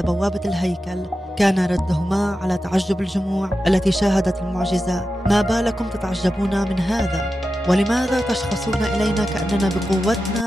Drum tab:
HH |xx-xxxxxxxxxxxxx|xx-xxxxxxxxxxxxx|xx-xxxxxxxxxxxxx|xx-xxxxxxxxxxxxx|

HH |xx-xxxxxxxxxxxxx|xxxxxxxxxxxxxxxx|